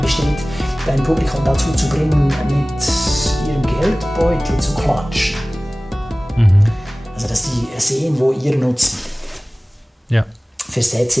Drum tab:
HH |x-o-x-x-x-x-x-x-|x-x-x-x-x-x-x-x-|x-o-x-x-x-x-x-x-|x-x-x-x-x-x-x-x-|
CP |--------x-------|--------x-------|--------x-------|--------x-------|
SD |---------r------|---------r------|---------r------|----------------|
BD |o-o---o-----o--o|o-o---o-------o-|o-o---o-----o--o|o-o---o-------o-|

HH |x-x-x-x-x-x-x-x-|----------------|----------------|
CP |--------x-------|----------------|----------------|
SD |----------------|----------------|----------------|
BD |o-o---o-----o--o|----------------|----------------|